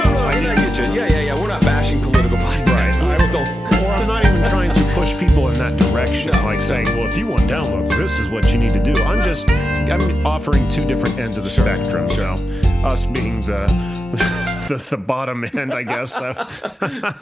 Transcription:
<<
  \new Staff \with { instrumentName = "Clean electric guitar" } { \time 4/4 \key g \minor \tempo 4 = 114 <f' d''>8 <a' f''>8 <bes' g''>2 r4 | <a' f''>4 <c'' g''>4 <c'' a''>4 <a' f''>4 | <bes' g''>2. r4 | d''4 d''2 c''4~ |
c''4 d''4 c''4. r8 | r1 | r2. g''8 f''8 | }
  \new Staff \with { instrumentName = "Steel-string acoustic guitar" } { \time 4/4 \key g \minor <g, d g bes d' g'>8 <g bes d' g'>8 <g, d g bes d' g'>8 <g bes d' g'>8 <g bes d' g'>4 <g, d g bes d' g'>8 <g bes d' g'>8 | <f c' f' a'>8 <c' f' a'>8 <f c' f' a'>8 <c' f' a'>8 <f c' f' a'>4 <f c' f' a'>8 <c' f' a'>8 | <g, d g bes d' bes'>8 <g bes d' bes'>8 <g, d g bes d' bes'>8 <g bes d' bes'>8 <g bes d' bes'>4 <g, d g bes d' bes'>8 <g bes d' bes'>8 | <g, d g bes d' bes'>4 <g bes d' bes'>8 <g bes d' bes'>8 <g, d g bes d' bes'>4 <g bes bes'>8 <g bes d' bes'>8 |
<g, d g bes d' bes'>4 <g bes d' bes'>4 <g, d g bes d' bes'>4 <g bes d' bes'>4 | <g, d g bes d' bes'>4 <g bes d' bes'>4 <g, d g bes d' bes'>4 <g bes d' bes'>4 | <f c' f' a'>4 <f c' f' a'>4 <f c' f' a'>4 <f c' f' a'>4 | }
  \new Staff \with { instrumentName = "Upright bass" } { \clef bass \time 4/4 \key g \minor g,,2 a,,4 g,,4 | f,,4 c,4 bes,,4 a,,4 | g,,2 d,2 | g,,2 d,2 |
g,,2 d,2 | g,,4 bes,,4 a,,4 g,,4 | f,,4 c,4 bes,,4 a,,4 | }
  \new DrumStaff \with { instrumentName = "Drums" } \drummode { \time 4/4 <bd cymr>8 cymr8 <cymr sn>8 cymr8 <bd cymr>8 cymr8 <cymr sn>8 cymr8 | <bd cymr>8 cymr8 <cymr sn>8 cymr8 <bd cymr>8 cymr8 <cymr sn>8 cymr8 | <bd cymr>8 cymr8 <cymr sn>8 cymr8 <bd cymr>8 cymr8 <cymr sn>8 cymr8 | <hh bd>8 hh8 <hh ss>8 hh8 <hh bd>8 hh8 <hh ss>8 hh8 |
<hh bd>8 hh8 <hh ss>8 hh8 <hh bd>8 hh8 <hh ss>8 hh8 | <hh bd>8 hh8 <hh ss>8 hh8 <hh bd>8 hh8 <hh ss>8 hh8 | <hh bd>8 hh8 <hh ss>8 hh8 <hh bd>8 hh8 <hh ss>8 hh8 | }
>>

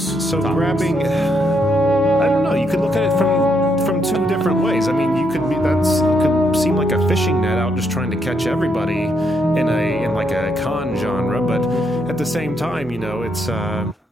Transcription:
<<
  \new Staff \with { instrumentName = "French horn" } { \time 3/4 \key cis \minor \tempo 4 = 67 e'4 cis'2 | \key e \major cis'4. fis'8 e'4 | dis'4. gis'8 fis'8 r8 | e'4 dis'4 cis'4 |
b2 r4 | }
  \new Staff \with { instrumentName = "Harp" } { \clef bass \time 3/4 \key cis \minor <cis, gis>16 gis,16 e16 gis16 cis'16 gis16 e16 gis,16 e16 gis16 cis'16 gis16 | \key e \major a,,16 a,16 fis16 a16 cis'16 a16 fis16 a,16 fis16 a16 cis'16 a16 | b,,16 fis,16 fis16 a16 b16 a16 fis16 fis,16 fis16 a16 b16 a16 | e,16 b,16 e16 gis16 b16 gis16 e16 b,16 a,,16 e,16 e16 gis16 |
b,,16 b,16 e16 gis16 e'16 gis16 e'16 gis16 b,,16 fis,16 dis16 fis16 | }
>>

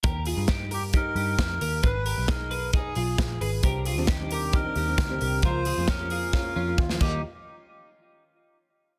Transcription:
<<
  \new Staff \with { instrumentName = "Melodica" } { \time 4/4 \key ees \major \tempo 4 = 134 r4. g'8 bes'2 | ces''4 bes'4 aes'4 aes'8. r16 | r4. g'8 bes'2 | c''4 bes'4 bes'4 f'8 g'8 |
r1 | }
  \new Staff \with { instrumentName = "Clean electric guitar" } { \time 4/4 \key ees \major <g' bes'>8 <f' aes'>8 <ees' g'>8 <g' bes'>8 <ees' g'>8 <ees' g'>4 <g' bes'>8 | <aes' ces''>8 <g' bes'>8 <ees' aes'>8 <aes' ces''>8 <ees' aes'>8 <f' aes'>4 <aes' ces''>8 | <g' bes'>8 <f' aes'>8 <ees' g'>8 <g' bes'>8 <ees' g'>8 <ees' g'>4 <g' bes'>8 | <f' bes'>8 <f' aes'>8 <des' g'>8 <f' aes'>8 <des' f'>8 <des' f'>4 ees'8 |
r1 | }
  \new Staff \with { instrumentName = "Steel-string acoustic guitar" } { \time 4/4 \key ees \major r1 | r1 | <g c' d' g'>8. <c ees g c' d' g'>8 <c ees g c' d' g'>4 <g c' d' g'>8 <g c' d' g'>8 <c ees g c' d' g'>8. | <f bes aes'>8. <des f bes f' aes'>8 <des f bes f' aes'>4 <bes f' aes'>8 <bes f' aes'>8 <des f bes f' aes'>16 <ees g bes ees' g'>8 |
r1 | }
  \new Staff \with { instrumentName = "Picked electric bass" } { \clef bass \time 4/4 \key ees \major ees,8. g,4.~ g,16 g,8 f,8 ees,8 | aes,,8. ces,4.~ ces,16 ces,8 bes,,8 aes,,8 | c,8. ees,4.~ ees,16 ees,8 d,8 c,8 | des,8. f,4.~ f,16 f,8 ees,8 ees,8 |
r1 | }
  \new DrumStaff \with { instrumentName = "Drums" } \drummode { \time 4/4 <hh bd>8 hho8 <hh bd sn>8 hho8 <hh bd>8 hho8 <hh bd sn>8 hho8 | <hh bd>8 hho8 <hh bd sn>8 hho8 <hh bd>8 hho8 <hh bd sn>8 hho8 | <hh bd>8 hho8 <hh bd sn>8 hho8 <hh bd>8 hho8 <hh bd sn>8 hho8 | <hh bd>8 hho8 <hh bd sn>8 hho8 <bd sn>4 bd16 sn16 <cymc bd>8 |
r4 r4 r4 r4 | }
>>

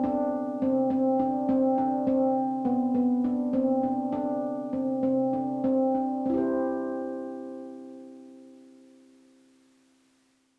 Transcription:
\new Staff \with { instrumentName = "Handpan" } { \time 7/8 \key c \major \tempo 4 = 99 d'4 c'8 c'8 d'8 c'8 d'8 | c'4 b8 b8 d'8 c'8 d'8 | d'4 c'8 c'8 d'8 c'8 d'8 | <c' e' g' c''>2.~ <c' e' g' c''>8~ |
<c' e' g' c''>2.~ <c' e' g' c''>8 | }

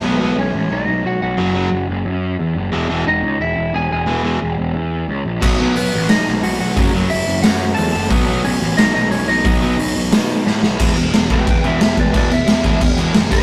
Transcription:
<<
  \new Staff \with { instrumentName = "Lead electric guitar" } { \time 4/4 \key e \major \tempo 4 = 179 r4 <cis' cis''>4 <dis' dis''>4 <fis' fis''>8 <fis' fis''>8~ | <fis' fis''>4. r2 r8 | r4 <dis' dis''>4 <e' e''>4 <gis' gis''>8 <gis' gis''>8~ | <gis' gis''>4. r2 r8 |
r4 <b b'>4 <dis' dis''>4 <fis' fis''>8 <fis' fis''>8 | r4 <e' e''>4 <fis' fis''>4 <a' a''>8 <a' a''>8 | r4 <cis' cis''>4 <dis' dis''>8 <dis' dis''>8 <cis' cis''>8 <dis' dis''>8~ | <dis' dis''>2. r4 |
r4. <b' g''>8 <b' g''>8 <gis' e''>8 <gis' e''>8 <b' d''>8 | <b' d''>8 e''2 r4 b'8 | }
  \new Staff \with { instrumentName = "Overdriven electric guitar" } { \clef bass \time 4/4 \key e \major r1 | r1 | r1 | r1 |
<b, fis b>2.~ <b, fis b>8 <b, fis b>8 | <fis, cis fis>2.~ <fis, cis fis>8 <fis, cis fis>8 | <b, fis b>2.~ <b, fis b>8 <b, fis b>8 | <b, fis b>2.~ <b, fis b>8 <b, fis b>8 |
r1 | r1 | }
  \new Staff \with { instrumentName = "Overdriven electric guitar" } { \clef bass \time 4/4 \key e \major <b, fis b>8 <b, fis b>8 r2. | <fis, cis fis>8 <fis, cis fis>8 r2. | <e, b, e>8 <e, b, e>8 r2. | <e, b, e>8 <e, b, e>8 r2. |
<b, fis b>8 <b, fis b>8 r2. | <fis, cis fis>8 <fis, cis fis>8 r2. | <b, fis b>8 <b, fis b>8 r2. | <b, fis b>8 <b, fis b>8 r2. |
<e, b, e>8 <e, b,>8 <e, b,>8 <e, b, e>8 <e, b,>8 <e, b, e>8 <e, b,>8 <e, b,>8 | <e, b, e>8 <e, b,>8 <e, b,>8 <e, b, e>8 <e, b,>8 <e, b, e>8 <e, b,>8 <g, d g>8 | }
  \new Staff \with { instrumentName = "Overdriven electric guitar" } { \clef bass \time 4/4 \key e \major <b, fis b>8 <b, fis b>8 r2. | <fis, cis fis>8 <fis, cis fis>8 r2. | <e, b, e>8 <e, b, e>8 r2. | <e, b, e>8 <e, b, e>8 r2. |
<b, fis b>8 <b, fis b>8 r2. | <fis, cis fis>8 <fis, cis fis>8 r2. | <b, fis b>8 <b, fis b>8 r2. | <b, fis b>8 <b, fis b>8 r2. |
<e, b, e>8 <e, b,>8 <e, b,>8 <e, b, e>8 <e, b,>8 <e, b, e>8 <e, b,>8 <e, b,>8 | <e, b, e>8 <e, b,>8 <e, b,>8 <e, b, e>8 <e, b,>8 <e, b, e>8 <e, b,>8 <g, d g>8 | }
  \new Staff \with { instrumentName = "Picked electric bass" } { \clef bass \time 4/4 \key e \major b,,8 b,,8 b,,8 a,,8 b,,8 b,,8 b,,8 b,,8 | fis,,4 fis,,8 fis,,8 fis,4 e,8 fis,,8 | e,,8 e,,8 e,,8 cis,8 e,,8 e,,8 e,,8 e,,8 | e,,4 e,,8 e,,8 e,4 cis,8 ais,,8 |
b,,8 b,,8 b,,8 a,,8 b,,8 b,,8 b,,8 b,,8 | fis,,4 fis,,8 fis,,8 fis,4 e,8 fis,,8 | b,,8 b,,8 b,,8 a,,8 b,,8 b,,8 b,,8 b,,8 | b,,4 b,,8 b,,8 b,4 a,8 b,,8 |
e,,8 e,,8 e,,8 e,,8 e,,8 e,,8 e,,8 e,,8 | e,,4 e,,4 e,,4 fis,,8 g,,8 | }
  \new DrumStaff \with { instrumentName = "Drums" } \drummode { \time 4/4 r4 r4 r4 r4 | r4 r4 r4 r4 | r4 r4 r4 r4 | r4 r4 r4 r4 |
<cymc bd>4 hho4 <hho sn>4 hho4 | <hho bd>4 hho4 <hho sn>4 hho4 | <hho bd>4 hho4 <hho sn>4 hho4 | <hho bd>4 hho4 <hho sn>4 sn8 sn8 |
<cymc bd>8 cymc8 <cymc sn>8 <cymc bd>8 <cymc bd>8 cymc8 <cymc sn>8 <cymc bd>8 | <cymc bd>8 cymc8 <cymc sn>8 <cymc bd>8 <cymc bd>8 cymc8 <cymc sn>8 <cymc bd>8 | }
>>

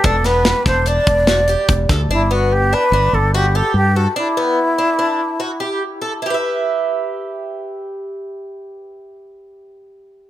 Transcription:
<<
  \new Staff \with { instrumentName = "Flute" } { \time 5/4 \key e \minor \tempo 4 = 146 a'8 b'4 c''8 d''2~ d''8 r8 | e'8 fis'8 g'8 b'4 a'8 g'8 a'8 g'8 fis'8 | e'1 r4 | r1 r4 |
r1 r4 | }
  \new Staff \with { instrumentName = "Twelve-string acoustic guitar" } { \time 5/4 \key e \minor d'8 b4 d'8 d'4 fis'8 g'4 a'8 | d'8 b4 d'8 d'4 fis'8 g'4 a'8 | d'8 b4 d'8 d'4 fis'8 g'4 a'8 | <e' g' b' e''>1~ <e' g' b' e''>4~ |
<e' g' b' e''>1~ <e' g' b' e''>4 | }
  \new Staff \with { instrumentName = "Fretless electric bass" } { \clef bass \time 5/4 \key e \minor e,,4. e,,4 e,,4. e,,8 d,8 | g,,2 g,,8 g,,4. g,4 | r1 r4 | r1 r4 |
r1 r4 | }
  \new DrumStaff \with { instrumentName = "Drums" } \drummode { \time 5/4 <hh bd>8 <hh sn>8 <hh sn>8 <hh bd sn>8 hh8 <hh bd>8 <hh sn>8 hh8 <hh bd>8 <hh bd sn>8 | r4 r4 r4 r4 r4 | r4 r4 r4 r4 r4 | r4 r4 r4 r4 r4 |
r4 r4 r4 r4 r4 | }
>>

